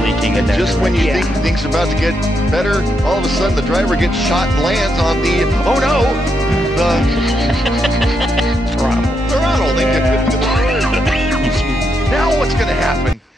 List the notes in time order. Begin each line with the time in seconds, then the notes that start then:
Already playing: A#1 A#3 D4 G#4 A#4 F5
0.10 shaker
0.21 A#3 D4, shaker
0.34 A#3, shaker
0.46 kick, shaker
0.59 D4, shaker
0.72 A#3, shaker
0.84 A#3, shaker
0.97 G#1 G#3 C4 D#4 C5 G5, kick, shaker
1.10 shaker
1.22 G3 C#4, shaker
1.35 D#4, shaker
1.47 G#3, kick, shaker
1.60 C4, shaker
1.72 D#4, shaker
1.85 shaker
1.97 C4, kick, shaker
2.10 shaker
2.23 D#4, shaker
2.35 C4, shaker
2.48 kick, shaker
2.61 D#4, shaker
2.73 A#3, shaker
2.86 C4, shaker
2.98 F1 C4 D#4 F5, kick, shaker
3.11 shaker
3.24 C#4, shaker
3.36 D#4, shaker
3.49 A#3, kick, shaker
3.62 C4, shaker
3.74 D#4, shaker
3.87 shaker
3.99 G#3 C4, kick, shaker
4.13 shaker
4.25 C4 D#4, shaker
4.37 C4, shaker
4.50 kick, shaker
4.63 D#4, shaker
4.75 F4, shaker
4.88 C4, shaker
5.00 G1 C4 D#4 G4 A#4 C#5 G5, kick, shaker
5.13 shaker
5.25 C#4, shaker
5.38 D#4, shaker
5.50 F4, kick, shaker
5.63 C4, shaker
5.76 C#4, shaker
5.89 shaker
6.01 A#3 D#4, kick, shaker
6.14 shaker
6.26 C#4 G4, shaker
6.39 A#3, shaker
6.51 kick, shaker
6.64 D#4, shaker
6.77 A#3, shaker
6.90 C4, shaker
7.01 A#1 A#3 F4 D5 G#5, kick, shaker
7.15 shaker
7.28 C4, shaker
7.40 D4, shaker
7.52 C4, kick, shaker
7.66 A#3, shaker
7.78 A#3 D4, shaker
7.91 shaker
8.03 A#3 D4, kick, shaker
8.16 shaker
8.28 D4, shaker
8.41 A#3, shaker
8.53 kick, shaker
8.66 D4, shaker
8.78 A#3, shaker
8.91 A#3, shaker
9.03 G#1 G#3 C4 D#4 C5 G5, kick, shaker
9.17 shaker
9.28 C#4, shaker
9.41 D#4, shaker
9.54 kick, shaker
9.67 C4, shaker
9.79 D#4, shaker
9.93 shaker
10.04 C4, kick, swell, shaker
10.18 shaker
10.29 D#4, shaker
10.43 C4, shaker
10.55 kick, shaker
10.68 D#4, shaker
10.81 C4, shaker
10.93 C4, shaker
11.05 F1 C4 D#4 F5, kick, shaker
11.19 shaker
11.31 C#4, shaker
11.43 D#4, shaker
11.55 G#4, kick, shaker
11.68 C4, shaker
11.81 D#4, shaker
11.94 shaker
12.06 C4 G4, kick, shaker
12.19 shaker
12.31 D#4, shaker
12.44 C4, shaker
12.57 F4, kick, shaker
12.69 D#4, shaker
12.82 shaker
12.95 C4, shaker
13.07 G1 C4 D#4 A#4 C#5 G5, kick, shaker